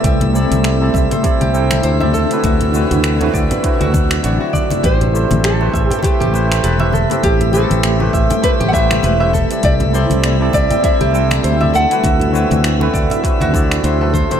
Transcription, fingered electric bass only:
X:1
M:4/4
L:1/16
Q:"Swing 16ths" 1/4=100
K:Ador
V:1 name="Fingered electric bass" clef=bass
C,,3 C,,3 C,, z2 C,,3 D,,3 z | D,,3 D,,3 D,, z2 D,,3 A,,, z3 | A,,,3 A,,,3 A,,, z2 A,,,3 E,,,3 z | A,,,3 A,,,3 A,,, z2 A,,,3 E,,,3 z |
C,,3 C,,3 C,, z2 C,,3 D,,3 z | D,,3 D,,3 D,, z2 D,,3 D,,3 z |]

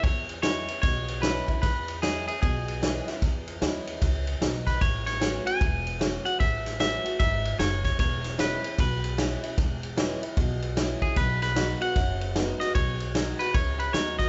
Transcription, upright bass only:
X:1
M:4/4
L:1/8
Q:"Swing" 1/4=151
K:E
V:1 name="Upright bass" clef=bass
E,,4 B,,,4 | E,,4 B,,,4 | E,,2 D,,2 C,,2 B,,,2 | A,,,4 E,,,4 |
A,,,4 G,,,2 F,,,2 | E,,,4 B,,,4 | E,,,4 B,,,4 | B,,,4 F,,,4 |
B,,,4 C,,2 D,,2 |]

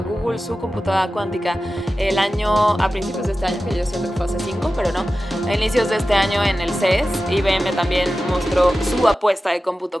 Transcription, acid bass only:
X:1
M:4/4
L:1/16
Q:1/4=131
K:Fm
V:1 name="Acid bass" clef=bass
F,, F,,, C, z F,, F,, A,, _G,, F,, z A,, A,, z F,, F,, G,, | F,, F,,, C, z F,, F,, A,, _G,, F,, z A, z2 F,,, F, G,, | z F,,, C, z F,, F,, A,, _G,, F,, z A, z2 F,,, F, G,, | F,, F,,, C, z F,, F,, A,, F,, F,, F,,, C, z F,, F,, A,, F,, |
F,, F,,, C, z F,, F,,, C, z F,, F,,, F,, F,,, F,, F,,, F,, F,,, |]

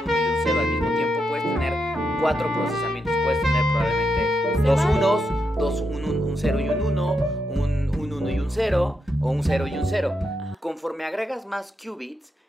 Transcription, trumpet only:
X:1
M:4/4
L:1/8
Q:"Swing" 1/4=159
K:Eblyd
V:1 name="Trumpet"
B2 c2 B2 A2 | F2 D2 D2 G z | B2 c2 B4 | A6 z2 |
[K:Glyd] z8 | z8 | z8 |]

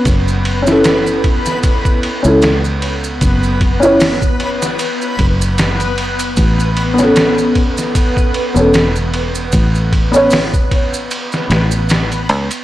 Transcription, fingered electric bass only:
X:1
M:4/4
L:1/16
Q:"Swing 16ths" 1/4=76
K:F#m
V:1 name="Fingered electric bass" clef=bass
F,,,8 z3 C,,4- C,, | F,,,8 z2 F,,,6 | A,,,8 z3 E,,,4- E,,, | A,,,8 z2 A,,,4 C,, z |]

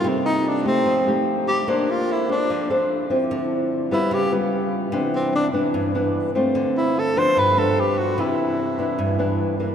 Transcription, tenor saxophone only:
X:1
M:4/4
L:1/8
Q:1/4=148
K:C
V:1 name="Tenor saxophone"
C _E D C3 z G | D F E D3 z2 | z3 E G z3 | z C D z4 z |
z E A c B A G ^F | E6 z2 |]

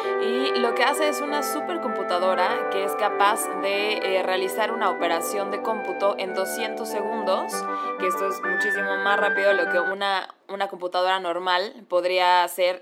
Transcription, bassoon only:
X:1
M:4/4
L:1/16
Q:1/4=98
K:G
V:1 name="Bassoon" clef=bass
B,,4 B,,4 C,4 C,4 | D,4 D,4 E,,4 E,,4 | D,,4 D,,4 D,,4 D,,4 | G,, G,, G,, G,, G,, G,, G,, G,, G,, G,, G,, G,, G,, G,, G,, z |]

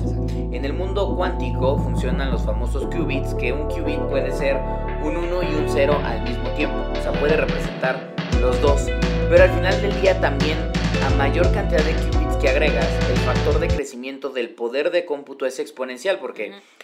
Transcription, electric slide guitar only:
X:1
M:4/4
L:1/16
Q:"Swing 16ths" 1/4=87
K:Ador
V:1 name="Electric slide guitar"
z16 | A3 A3 B3 z6 F- | F3 z6 B3 z4 | B3 B3 c3 z6 A- |
A3 z6 B3 A4 |]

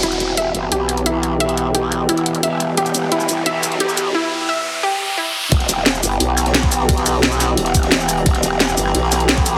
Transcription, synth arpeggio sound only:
X:1
M:4/4
L:1/16
Q:1/4=175
K:Em
V:1 name="Synth arpeggio sound"
E z3 e z3 G2 z2 E z3 | e z3 G2 z2 E z3 e z3 | G2 z2 E z3 e z3 G2 z2 | E z3 e z3 G2 z2 E z3 |
z16 | z16 | z16 |]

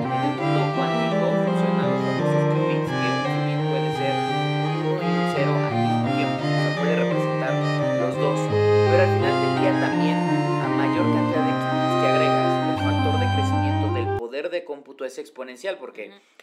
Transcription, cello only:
X:1
M:4/4
L:1/8
Q:1/4=85
K:Cphr
V:1 name="Cello" clef=bass
C, =D, =E,2 F, C, D, _E, | C, =D, E, C, D, E, F, D, | B,, C, =D, F, E, D, C, E, | [K:Cm] A,,2 C,2 F, D, C, B,, |
C,4 G,,3 z |]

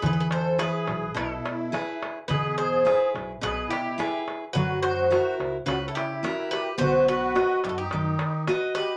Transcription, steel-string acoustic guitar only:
X:1
M:4/4
L:1/8
Q:1/4=107
K:none
V:1 name="Steel-string acoustic guitar"
E,2 [E^GB]2 B,,2 [EGB]2 | B,,2 [E^GB]2 B,,2 [EGB]2 | ^F,2 [E^F^A]2 ^C,2 [EFA]2 | B,2 [^FB^d]2 ^D,2 [FBd]2 |]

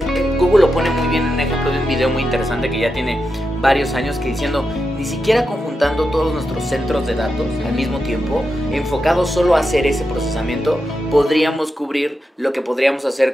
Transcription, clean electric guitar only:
X:1
M:4/4
L:1/8
Q:1/4=83
K:Emix
V:1 name="Clean electric guitar"
C2 B, B, F E F E | [K:Alyd] A E F2 E C E E | A E F2 D B, D D | A E F2 E C E E |]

